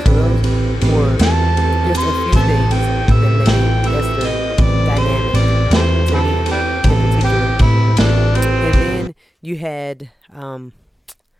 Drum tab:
RD |xxxxxxxxxxxx|xxxxxxxxxxxx|
SD |---o-----o--|---o-----o--|
BD |o-----o-o---|o-----o-o--o|